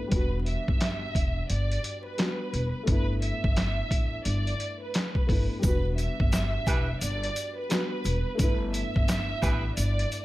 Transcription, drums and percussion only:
0.12 kick loud
0.12 closed hi-hat medium
0.46 closed hi-hat medium
0.68 kick loud
0.81 snare loud
0.81 clap medium
0.81 closed hi-hat medium
1.15 kick medium
1.15 closed hi-hat medium
1.50 closed hi-hat loud
1.72 closed hi-hat medium
1.84 closed hi-hat medium
2.18 snare loud
2.18 clap medium
2.18 closed hi-hat medium
2.54 closed hi-hat medium
2.87 kick loud
2.87 closed hi-hat medium
3.22 closed hi-hat medium
3.44 kick loud
3.56 snare loud
3.56 clap medium
3.56 closed hi-hat medium
3.91 kick medium
3.91 closed hi-hat medium
4.25 closed hi-hat medium
4.47 closed hi-hat medium
4.60 closed hi-hat medium
4.94 snare loud
4.94 clap medium
4.94 closed hi-hat medium
5.15 kick medium
5.29 kick medium
5.29 open hi-hat medium
5.63 kick loud
5.63 closed hi-hat medium
5.63 shaker medium
5.98 closed hi-hat medium
5.98 shaker soft
6.20 kick loud
6.32 snare loud
6.32 clap medium
6.32 closed hi-hat medium
6.32 shaker medium
6.67 kick medium
6.67 closed hi-hat medium
6.67 high woodblock medium
6.67 shaker medium
7.01 closed hi-hat loud
7.01 shaker medium
7.24 closed hi-hat medium
7.36 closed hi-hat medium
7.36 shaker medium
7.70 snare loud
7.70 clap medium
7.70 closed hi-hat medium
7.70 shaker medium
8.05 closed hi-hat medium
8.05 shaker medium
8.39 kick loud
8.39 closed hi-hat medium
8.39 shaker medium
8.74 closed hi-hat medium
8.74 shaker soft
8.96 kick loud
9.08 snare loud
9.08 clap medium
9.08 closed hi-hat medium
9.08 shaker medium
9.43 kick medium
9.43 closed hi-hat medium
9.43 high woodblock medium
9.43 shaker medium
9.77 closed hi-hat loud
9.77 shaker medium
9.99 closed hi-hat medium
10.12 closed hi-hat medium
10.12 shaker soft

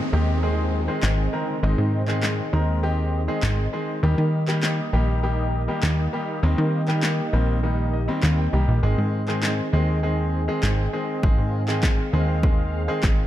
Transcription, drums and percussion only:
1.03 snare medium
1.03 clap loud
2.08 clap medium
2.23 snare medium
2.23 clap loud
3.43 snare medium
3.43 clap loud
4.48 clap medium
4.63 snare medium
4.63 clap loud
5.83 snare medium
5.83 clap loud
6.88 clap medium
7.03 snare medium
7.03 clap loud
8.23 snare medium
8.23 clap loud
9.28 clap medium
9.43 snare medium
9.43 clap loud
10.63 snare medium
10.63 clap loud
11.23 kick loud
11.68 clap medium
11.83 kick loud
11.83 snare medium
11.83 clap loud
12.43 kick loud
13.03 kick loud
13.03 snare medium
13.03 clap loud

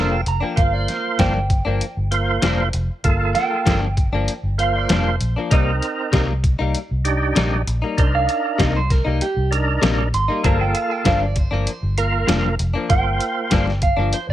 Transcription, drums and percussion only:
0.26 closed hi-hat medium
0.57 kick loud
0.57 closed hi-hat medium
0.88 snare soft
0.88 closed hi-hat medium
1.19 kick medium
1.19 snare loud
1.19 closed hi-hat medium
1.50 kick medium
1.50 closed hi-hat medium
1.81 closed hi-hat medium
2.12 closed hi-hat medium
2.42 snare loud
2.42 closed hi-hat loud
2.73 closed hi-hat medium
3.04 kick loud
3.04 closed hi-hat medium
3.35 snare soft
3.35 closed hi-hat medium
3.66 kick medium
3.66 snare loud
3.66 closed hi-hat medium
3.97 kick medium
3.97 closed hi-hat medium
4.28 closed hi-hat medium
4.59 closed hi-hat soft
4.89 snare loud
4.89 closed hi-hat medium
5.21 closed hi-hat medium
5.51 kick loud
5.51 closed hi-hat medium
5.82 closed hi-hat soft
6.13 kick medium
6.13 snare medium
6.13 closed hi-hat medium
6.44 kick medium
6.44 closed hi-hat medium
6.75 closed hi-hat medium
7.05 closed hi-hat medium
7.36 snare loud
7.36 closed hi-hat medium
7.67 closed hi-hat medium
7.98 kick loud
7.98 closed hi-hat medium
8.29 closed hi-hat medium
8.59 kick medium
8.59 snare medium
8.59 closed hi-hat medium
8.90 kick medium
8.90 snare soft
8.90 closed hi-hat medium
9.21 closed hi-hat medium
9.52 closed hi-hat medium
9.83 snare loud
9.83 closed hi-hat medium
10.14 closed hi-hat medium
10.44 kick loud
10.44 closed hi-hat medium
10.75 closed hi-hat medium
11.05 kick medium
11.05 snare loud
11.05 closed hi-hat medium
11.36 kick medium
11.36 closed hi-hat medium
11.67 closed hi-hat medium
11.98 closed hi-hat medium
12.28 snare loud
12.28 closed hi-hat medium
12.59 closed hi-hat medium
12.90 kick loud
12.90 closed hi-hat medium
13.21 closed hi-hat medium
13.51 kick medium
13.51 snare loud
13.51 closed hi-hat medium
13.67 snare soft
13.82 kick medium
13.82 closed hi-hat medium
14.13 closed hi-hat medium

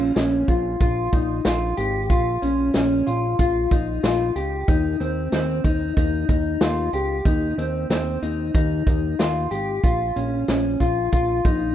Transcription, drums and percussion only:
0.16 snare medium
0.16 closed hi-hat medium
0.16 tambourine medium
0.48 kick medium
0.48 closed hi-hat medium
0.80 kick loud
0.80 closed hi-hat medium
1.13 kick medium
1.13 closed hi-hat soft
1.45 snare loud
1.45 closed hi-hat medium
1.45 tambourine medium
1.77 closed hi-hat medium
2.10 kick loud
2.10 closed hi-hat medium
2.43 closed hi-hat soft
2.74 snare loud
2.74 closed hi-hat medium
2.74 tambourine medium
3.07 closed hi-hat medium
3.39 kick loud
3.39 closed hi-hat medium
3.71 kick medium
3.71 closed hi-hat soft
4.04 snare loud
4.04 closed hi-hat medium
4.04 tambourine medium
4.36 closed hi-hat soft
4.68 kick loud
4.68 closed hi-hat medium
5.01 closed hi-hat soft
5.32 snare medium
5.32 closed hi-hat medium
5.32 tambourine medium
5.64 kick medium
5.64 closed hi-hat medium
5.97 kick medium
5.97 closed hi-hat medium
6.29 kick medium
6.29 closed hi-hat soft
6.61 snare loud
6.61 closed hi-hat medium
6.61 tambourine medium
6.93 closed hi-hat medium
7.25 kick loud
7.25 closed hi-hat medium
7.59 closed hi-hat medium
7.90 snare medium
7.90 closed hi-hat medium
7.90 tambourine medium
8.22 closed hi-hat medium
8.55 kick loud
8.55 closed hi-hat medium
8.87 kick loud
8.87 closed hi-hat soft
9.19 snare loud
9.19 closed hi-hat medium
9.19 tambourine medium
9.51 closed hi-hat medium
9.84 kick loud
9.84 closed hi-hat medium
10.16 closed hi-hat soft
10.48 snare medium
10.48 closed hi-hat medium
10.48 tambourine medium
10.80 kick medium
10.80 closed hi-hat medium
11.13 kick medium
11.13 closed hi-hat medium
11.45 kick loud
11.45 closed hi-hat soft

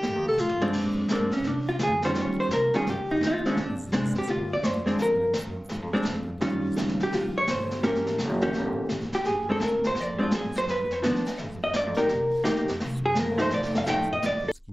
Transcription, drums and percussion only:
0.03 brush sweep soft
0.03 snare soft
0.38 floor tom soft
0.38 hi-hat pedal medium
0.49 floor tom medium
0.61 floor tom medium
0.73 brush sweep soft
0.73 kick medium
0.73 snare soft
0.73 crash medium
1.09 snare medium
1.09 hi-hat pedal medium
1.31 snare soft
1.44 brush sweep soft
1.44 snare soft
1.79 snare medium
1.79 hi-hat pedal medium
2.02 snare soft
2.15 brush sweep soft
2.15 snare soft
2.51 snare medium
2.51 hi-hat pedal medium
2.73 snare soft
2.87 brush sweep soft
2.87 snare soft
3.23 snare medium
3.23 hi-hat pedal medium
3.45 snare soft
3.57 brush sweep soft
3.57 snare soft
3.92 snare medium
3.92 hi-hat pedal soft
4.15 snare soft
4.27 brush sweep soft
4.27 snare soft
4.63 snare medium
4.63 hi-hat pedal medium
4.86 kick soft
4.86 snare soft
4.99 brush sweep soft
4.99 snare soft
5.33 snare medium
5.33 hi-hat pedal medium
5.69 brush sweep soft
5.69 snare soft
6.05 snare medium
6.05 hi-hat pedal medium
6.41 brush sweep soft
6.41 snare soft
6.77 snare medium
6.77 hi-hat pedal medium
6.88 snare soft
7.00 snare soft
7.12 brush sweep soft
7.12 snare soft
7.47 snare medium
7.47 hi-hat pedal medium
7.71 snare soft
7.83 brush sweep soft
7.83 snare soft
7.95 snare soft
8.07 snare soft
8.19 snare medium
8.19 hi-hat pedal medium
8.41 snare soft
8.53 brush sweep soft
8.53 snare soft
8.89 snare medium
8.89 hi-hat pedal medium
9.01 snare soft
9.12 snare soft
9.25 brush sweep soft
9.25 snare soft
9.61 snare medium
9.61 hi-hat pedal medium
9.84 snare soft
9.96 brush sweep medium
9.96 snare soft
10.31 snare medium
10.31 hi-hat pedal medium
10.55 snare soft
10.68 brush sweep soft
10.68 snare soft
10.91 snare soft
11.03 snare medium
11.03 hi-hat pedal medium
11.15 snare soft
11.26 snare soft
11.38 brush sweep medium
11.38 snare soft
11.73 snare medium
11.73 hi-hat pedal medium
11.97 snare soft
12.09 brush sweep soft
12.09 snare soft
12.45 snare medium
12.45 hi-hat pedal medium
12.56 snare soft
12.68 snare soft
12.80 brush sweep soft
12.80 snare soft
13.15 snare medium
13.15 hi-hat pedal medium
13.38 snare soft
13.50 brush sweep soft
13.50 snare soft
13.63 snare soft
13.75 snare soft
13.86 snare medium
13.86 hi-hat pedal medium
14.22 brush sweep medium
14.22 snare soft

